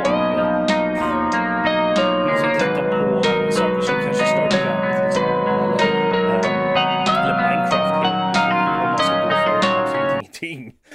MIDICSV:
0, 0, Header, 1, 6, 480
1, 0, Start_track
1, 0, Tempo, 638298
1, 34, Time_signature, 4, 2, 24, 8
1, 7674, End_track
2, 0, Start_track
2, 0, Title_t, "Electric slide guitar"
2, 0, Program_c, 0, 29
2, 37, Note_on_c, 0, 75, 91
2, 857, Note_off_c, 0, 75, 0
2, 857, Note_on_c, 0, 73, 91
2, 1245, Note_off_c, 0, 73, 0
2, 1254, Note_on_c, 0, 75, 88
2, 1490, Note_on_c, 0, 73, 88
2, 1491, Note_off_c, 0, 75, 0
2, 1963, Note_on_c, 0, 71, 82
2, 1976, Note_off_c, 0, 73, 0
2, 2435, Note_off_c, 0, 71, 0
2, 2438, Note_on_c, 0, 70, 76
2, 2683, Note_off_c, 0, 70, 0
2, 2686, Note_on_c, 0, 71, 79
2, 2904, Note_off_c, 0, 71, 0
2, 2925, Note_on_c, 0, 71, 86
2, 3166, Note_off_c, 0, 71, 0
2, 3166, Note_on_c, 0, 75, 78
2, 3383, Note_off_c, 0, 75, 0
2, 3410, Note_on_c, 0, 73, 87
2, 3880, Note_off_c, 0, 73, 0
2, 3883, Note_on_c, 0, 71, 84
2, 4370, Note_off_c, 0, 71, 0
2, 4373, Note_on_c, 0, 70, 84
2, 4604, Note_off_c, 0, 70, 0
2, 4613, Note_on_c, 0, 70, 80
2, 4847, Note_on_c, 0, 73, 92
2, 4850, Note_off_c, 0, 70, 0
2, 5087, Note_off_c, 0, 73, 0
2, 5087, Note_on_c, 0, 78, 84
2, 5326, Note_off_c, 0, 78, 0
2, 5329, Note_on_c, 0, 77, 87
2, 5803, Note_off_c, 0, 77, 0
2, 5806, Note_on_c, 0, 75, 84
2, 6047, Note_off_c, 0, 75, 0
2, 6050, Note_on_c, 0, 78, 81
2, 6281, Note_off_c, 0, 78, 0
2, 6284, Note_on_c, 0, 77, 80
2, 6763, Note_off_c, 0, 77, 0
2, 6766, Note_on_c, 0, 75, 98
2, 6996, Note_off_c, 0, 75, 0
2, 7005, Note_on_c, 0, 75, 77
2, 7241, Note_off_c, 0, 75, 0
2, 7244, Note_on_c, 0, 73, 92
2, 7674, Note_off_c, 0, 73, 0
2, 7674, End_track
3, 0, Start_track
3, 0, Title_t, "Clean electric guitar"
3, 0, Program_c, 1, 27
3, 0, Note_on_c, 1, 54, 57
3, 0, Note_on_c, 1, 61, 54
3, 0, Note_on_c, 1, 65, 65
3, 41, Note_on_c, 1, 47, 78
3, 282, Note_off_c, 1, 54, 0
3, 285, Note_on_c, 1, 53, 53
3, 521, Note_off_c, 1, 65, 0
3, 524, Note_on_c, 1, 63, 59
3, 547, Note_off_c, 1, 61, 0
3, 752, Note_off_c, 1, 53, 0
3, 761, Note_on_c, 1, 53, 54
3, 1002, Note_on_c, 1, 58, 60
3, 1237, Note_off_c, 1, 63, 0
3, 1240, Note_on_c, 1, 63, 55
3, 1472, Note_off_c, 1, 53, 0
3, 1481, Note_on_c, 1, 53, 56
3, 1712, Note_off_c, 1, 58, 0
3, 1715, Note_on_c, 1, 56, 54
3, 1831, Note_off_c, 1, 56, 0
3, 1831, Note_on_c, 1, 58, 47
3, 1954, Note_on_c, 1, 44, 80
3, 1957, Note_off_c, 1, 47, 0
3, 2001, Note_off_c, 1, 58, 0
3, 2005, Note_off_c, 1, 53, 0
3, 2194, Note_on_c, 1, 54, 52
3, 2431, Note_off_c, 1, 63, 0
3, 2434, Note_on_c, 1, 63, 54
3, 2672, Note_off_c, 1, 54, 0
3, 2675, Note_on_c, 1, 54, 55
3, 2912, Note_on_c, 1, 59, 53
3, 3151, Note_off_c, 1, 63, 0
3, 3154, Note_on_c, 1, 63, 62
3, 3390, Note_off_c, 1, 54, 0
3, 3393, Note_on_c, 1, 54, 58
3, 3625, Note_off_c, 1, 59, 0
3, 3634, Note_on_c, 1, 59, 53
3, 3865, Note_off_c, 1, 44, 0
3, 3874, Note_on_c, 1, 44, 85
3, 4108, Note_off_c, 1, 54, 0
3, 4111, Note_on_c, 1, 54, 59
3, 4349, Note_off_c, 1, 63, 0
3, 4352, Note_on_c, 1, 63, 60
3, 4594, Note_off_c, 1, 54, 0
3, 4597, Note_on_c, 1, 54, 58
3, 4828, Note_off_c, 1, 59, 0
3, 4837, Note_on_c, 1, 59, 64
3, 5077, Note_off_c, 1, 63, 0
3, 5080, Note_on_c, 1, 63, 65
3, 5314, Note_off_c, 1, 54, 0
3, 5317, Note_on_c, 1, 54, 58
3, 5545, Note_off_c, 1, 59, 0
3, 5554, Note_on_c, 1, 59, 62
3, 5794, Note_off_c, 1, 44, 0
3, 5796, Note_on_c, 1, 51, 82
3, 5842, Note_off_c, 1, 59, 0
3, 6034, Note_off_c, 1, 54, 0
3, 6037, Note_on_c, 1, 54, 60
3, 6275, Note_off_c, 1, 63, 0
3, 6278, Note_on_c, 1, 63, 63
3, 6397, Note_off_c, 1, 63, 0
3, 6397, Note_on_c, 1, 65, 55
3, 6517, Note_off_c, 1, 54, 0
3, 6520, Note_on_c, 1, 54, 54
3, 6760, Note_on_c, 1, 61, 60
3, 6991, Note_off_c, 1, 65, 0
3, 6994, Note_on_c, 1, 63, 64
3, 7116, Note_off_c, 1, 63, 0
3, 7116, Note_on_c, 1, 65, 54
3, 7232, Note_off_c, 1, 54, 0
3, 7235, Note_on_c, 1, 54, 58
3, 7468, Note_off_c, 1, 61, 0
3, 7477, Note_on_c, 1, 61, 51
3, 7674, Note_off_c, 1, 51, 0
3, 7674, Note_off_c, 1, 54, 0
3, 7674, Note_off_c, 1, 61, 0
3, 7674, Note_off_c, 1, 65, 0
3, 7674, End_track
4, 0, Start_track
4, 0, Title_t, "Woodwind section"
4, 0, Program_c, 2, 71
4, 38, Note_on_c, 2, 58, 68
4, 40, Note_on_c, 2, 47, 65
4, 43, Note_on_c, 2, 63, 76
4, 1937, Note_off_c, 2, 58, 0
4, 1939, Note_off_c, 2, 63, 0
4, 1949, Note_on_c, 2, 54, 73
4, 1949, Note_on_c, 2, 56, 75
4, 5663, Note_off_c, 2, 47, 0
4, 5663, Note_off_c, 2, 56, 0
4, 5791, Note_on_c, 2, 61, 69
4, 5792, Note_on_c, 2, 63, 68
4, 5793, Note_on_c, 2, 51, 75
4, 7674, Note_off_c, 2, 51, 0
4, 7674, Note_off_c, 2, 54, 0
4, 7674, Note_off_c, 2, 61, 0
4, 7674, Note_off_c, 2, 63, 0
4, 7674, End_track
5, 0, Start_track
5, 0, Title_t, "Sub bass"
5, 0, Program_c, 3, 38
5, 38, Note_on_c, 3, 35, 110
5, 247, Note_off_c, 3, 35, 0
5, 275, Note_on_c, 3, 35, 86
5, 486, Note_off_c, 3, 35, 0
5, 516, Note_on_c, 3, 35, 93
5, 726, Note_off_c, 3, 35, 0
5, 756, Note_on_c, 3, 39, 90
5, 966, Note_off_c, 3, 39, 0
5, 998, Note_on_c, 3, 35, 91
5, 1207, Note_off_c, 3, 35, 0
5, 1233, Note_on_c, 3, 35, 92
5, 1444, Note_off_c, 3, 35, 0
5, 1479, Note_on_c, 3, 35, 100
5, 1688, Note_off_c, 3, 35, 0
5, 1715, Note_on_c, 3, 30, 76
5, 1926, Note_off_c, 3, 30, 0
5, 1956, Note_on_c, 3, 32, 98
5, 2166, Note_off_c, 3, 32, 0
5, 2198, Note_on_c, 3, 32, 79
5, 2407, Note_off_c, 3, 32, 0
5, 2438, Note_on_c, 3, 32, 97
5, 2647, Note_off_c, 3, 32, 0
5, 2675, Note_on_c, 3, 35, 93
5, 2886, Note_off_c, 3, 35, 0
5, 2915, Note_on_c, 3, 32, 105
5, 3125, Note_off_c, 3, 32, 0
5, 3152, Note_on_c, 3, 32, 97
5, 3364, Note_off_c, 3, 32, 0
5, 3394, Note_on_c, 3, 32, 91
5, 3605, Note_off_c, 3, 32, 0
5, 3638, Note_on_c, 3, 30, 74
5, 3847, Note_off_c, 3, 30, 0
5, 3872, Note_on_c, 3, 32, 106
5, 4084, Note_off_c, 3, 32, 0
5, 4121, Note_on_c, 3, 32, 83
5, 4329, Note_off_c, 3, 32, 0
5, 4356, Note_on_c, 3, 32, 103
5, 4566, Note_off_c, 3, 32, 0
5, 4597, Note_on_c, 3, 35, 86
5, 4806, Note_off_c, 3, 35, 0
5, 4843, Note_on_c, 3, 32, 91
5, 5050, Note_off_c, 3, 32, 0
5, 5076, Note_on_c, 3, 32, 91
5, 5286, Note_off_c, 3, 32, 0
5, 5315, Note_on_c, 3, 32, 100
5, 5526, Note_off_c, 3, 32, 0
5, 5554, Note_on_c, 3, 29, 80
5, 5765, Note_off_c, 3, 29, 0
5, 5797, Note_on_c, 3, 27, 111
5, 6007, Note_off_c, 3, 27, 0
5, 6035, Note_on_c, 3, 27, 79
5, 6246, Note_off_c, 3, 27, 0
5, 6273, Note_on_c, 3, 27, 102
5, 6484, Note_off_c, 3, 27, 0
5, 6517, Note_on_c, 3, 30, 89
5, 6727, Note_off_c, 3, 30, 0
5, 6757, Note_on_c, 3, 27, 95
5, 6967, Note_off_c, 3, 27, 0
5, 6993, Note_on_c, 3, 27, 109
5, 7205, Note_off_c, 3, 27, 0
5, 7233, Note_on_c, 3, 27, 99
5, 7445, Note_off_c, 3, 27, 0
5, 7469, Note_on_c, 3, 30, 80
5, 7674, Note_off_c, 3, 30, 0
5, 7674, End_track
6, 0, Start_track
6, 0, Title_t, "Drums"
6, 35, Note_on_c, 9, 36, 101
6, 36, Note_on_c, 9, 42, 80
6, 111, Note_off_c, 9, 36, 0
6, 112, Note_off_c, 9, 42, 0
6, 514, Note_on_c, 9, 38, 104
6, 515, Note_on_c, 9, 42, 60
6, 589, Note_off_c, 9, 38, 0
6, 590, Note_off_c, 9, 42, 0
6, 755, Note_on_c, 9, 36, 92
6, 830, Note_off_c, 9, 36, 0
6, 992, Note_on_c, 9, 42, 65
6, 1067, Note_off_c, 9, 42, 0
6, 1234, Note_on_c, 9, 36, 90
6, 1309, Note_off_c, 9, 36, 0
6, 1473, Note_on_c, 9, 38, 104
6, 1474, Note_on_c, 9, 42, 61
6, 1548, Note_off_c, 9, 38, 0
6, 1549, Note_off_c, 9, 42, 0
6, 1951, Note_on_c, 9, 42, 74
6, 1953, Note_on_c, 9, 36, 104
6, 2026, Note_off_c, 9, 42, 0
6, 2029, Note_off_c, 9, 36, 0
6, 2431, Note_on_c, 9, 38, 91
6, 2432, Note_on_c, 9, 42, 65
6, 2506, Note_off_c, 9, 38, 0
6, 2508, Note_off_c, 9, 42, 0
6, 2673, Note_on_c, 9, 36, 93
6, 2748, Note_off_c, 9, 36, 0
6, 2908, Note_on_c, 9, 42, 65
6, 2913, Note_on_c, 9, 36, 79
6, 2983, Note_off_c, 9, 42, 0
6, 2988, Note_off_c, 9, 36, 0
6, 3152, Note_on_c, 9, 36, 87
6, 3227, Note_off_c, 9, 36, 0
6, 3390, Note_on_c, 9, 38, 103
6, 3391, Note_on_c, 9, 42, 66
6, 3465, Note_off_c, 9, 38, 0
6, 3466, Note_off_c, 9, 42, 0
6, 3871, Note_on_c, 9, 42, 85
6, 3873, Note_on_c, 9, 36, 106
6, 3946, Note_off_c, 9, 42, 0
6, 3948, Note_off_c, 9, 36, 0
6, 4353, Note_on_c, 9, 38, 95
6, 4354, Note_on_c, 9, 42, 66
6, 4428, Note_off_c, 9, 38, 0
6, 4429, Note_off_c, 9, 42, 0
6, 4594, Note_on_c, 9, 36, 94
6, 4669, Note_off_c, 9, 36, 0
6, 4834, Note_on_c, 9, 42, 68
6, 4909, Note_off_c, 9, 42, 0
6, 5074, Note_on_c, 9, 36, 93
6, 5149, Note_off_c, 9, 36, 0
6, 5310, Note_on_c, 9, 38, 100
6, 5312, Note_on_c, 9, 42, 63
6, 5386, Note_off_c, 9, 38, 0
6, 5387, Note_off_c, 9, 42, 0
6, 5796, Note_on_c, 9, 36, 102
6, 5796, Note_on_c, 9, 42, 81
6, 5871, Note_off_c, 9, 36, 0
6, 5871, Note_off_c, 9, 42, 0
6, 6273, Note_on_c, 9, 38, 93
6, 6273, Note_on_c, 9, 54, 60
6, 6274, Note_on_c, 9, 42, 66
6, 6348, Note_off_c, 9, 38, 0
6, 6348, Note_off_c, 9, 54, 0
6, 6349, Note_off_c, 9, 42, 0
6, 6515, Note_on_c, 9, 36, 95
6, 6590, Note_off_c, 9, 36, 0
6, 6751, Note_on_c, 9, 42, 62
6, 6755, Note_on_c, 9, 36, 75
6, 6826, Note_off_c, 9, 42, 0
6, 6830, Note_off_c, 9, 36, 0
6, 6994, Note_on_c, 9, 36, 89
6, 7069, Note_off_c, 9, 36, 0
6, 7236, Note_on_c, 9, 38, 99
6, 7236, Note_on_c, 9, 54, 59
6, 7237, Note_on_c, 9, 42, 61
6, 7311, Note_off_c, 9, 38, 0
6, 7312, Note_off_c, 9, 42, 0
6, 7312, Note_off_c, 9, 54, 0
6, 7674, End_track
0, 0, End_of_file